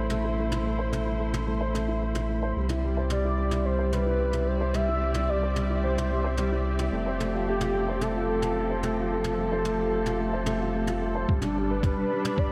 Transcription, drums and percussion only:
0.10 mid tom
0.52 mid tom
0.93 mid tom
1.34 mid tom
1.75 mid tom
2.15 mid tom
2.69 mid tom
3.10 mid tom
3.51 mid tom
3.93 mid tom
4.33 mid tom
4.74 mid tom
5.14 mid tom
5.56 mid tom
5.98 mid tom
6.37 mid tom
6.79 mid tom
7.20 mid tom
7.61 mid tom
8.01 mid tom
8.42 mid tom
8.83 mid tom
9.24 mid tom
9.65 mid tom
10.06 mid tom
10.46 mid tom
10.87 mid tom
11.29 kick
11.42 mid tom
11.83 kick, mid tom
12.25 mid tom
12.38 kick

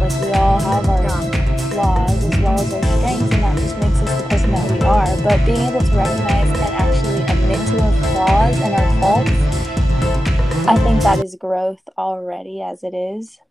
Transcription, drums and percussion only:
0.10 open hi-hat, shaker
0.23 cross-stick, closed hi-hat, shaker
0.35 kick, clap, closed hi-hat, shaker
0.47 mid tom
0.59 open hi-hat, mid tom, shaker
0.72 cross-stick, closed hi-hat, shaker
0.84 kick, closed hi-hat, shaker
0.97 closed hi-hat
1.09 open hi-hat, shaker
1.22 closed hi-hat, mid tom, shaker
1.33 kick, clap, closed hi-hat, shaker
1.47 closed hi-hat
1.58 open hi-hat, shaker
1.71 cross-stick, closed hi-hat, shaker
1.83 kick, closed hi-hat, shaker
1.96 cross-stick, closed hi-hat, mid tom
2.08 kick, open hi-hat, shaker
2.21 closed hi-hat, shaker
2.33 kick, clap, closed hi-hat, shaker
2.46 closed hi-hat
2.57 open hi-hat, shaker
2.70 closed hi-hat, shaker
2.83 kick, closed hi-hat, crash, ride
2.95 closed hi-hat
3.08 open hi-hat
3.20 closed hi-hat, mid tom
3.32 kick, clap, closed hi-hat, ride
3.57 cross-stick, open hi-hat
3.70 closed hi-hat
3.82 kick, closed hi-hat, ride
4.07 open hi-hat
4.19 closed hi-hat
4.31 kick, clap, closed hi-hat, ride
4.44 cross-stick, mid tom
4.56 open hi-hat, mid tom
4.69 closed hi-hat
4.81 kick, closed hi-hat, ride
4.94 closed hi-hat
5.06 open hi-hat
5.19 closed hi-hat, mid tom
5.31 kick, clap, closed hi-hat, ride
5.55 open hi-hat
5.68 closed hi-hat
5.80 kick, closed hi-hat, ride
5.93 closed hi-hat, mid tom
6.05 open hi-hat
6.18 closed hi-hat
6.30 kick, clap, closed hi-hat, ride
6.43 cross-stick
6.55 cross-stick, open hi-hat
6.67 closed hi-hat
6.79 kick, closed hi-hat, ride
6.92 closed hi-hat
7.04 open hi-hat
7.17 closed hi-hat, mid tom
7.29 kick, clap, closed hi-hat, ride
7.54 cross-stick, open hi-hat
7.66 closed hi-hat
7.79 kick, closed hi-hat, ride
8.03 open hi-hat
8.16 closed hi-hat
8.28 kick, clap, closed hi-hat, ride
8.41 cross-stick, mid tom
8.53 open hi-hat, mid tom
8.66 closed hi-hat
8.78 kick, closed hi-hat, ride
8.90 closed hi-hat
9.02 open hi-hat
9.15 closed hi-hat, mid tom
9.27 kick, clap, closed hi-hat, ride
9.52 open hi-hat
9.65 closed hi-hat
9.77 kick, closed hi-hat, ride
9.90 closed hi-hat, mid tom
10.02 kick, open hi-hat
10.14 closed hi-hat
10.26 kick, clap, closed hi-hat, ride
10.39 cross-stick
10.51 cross-stick, open hi-hat
10.64 closed hi-hat
10.76 kick, closed hi-hat, ride, shaker
10.89 closed hi-hat
11.01 open hi-hat, shaker
11.14 closed hi-hat, mid tom, shaker

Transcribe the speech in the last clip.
Like, we all have our yeah. flaws as well as our strengths, and that just makes us the person that we are. But being able to recognize and actually admit to our flaws and our faults I think that is growth already as it is.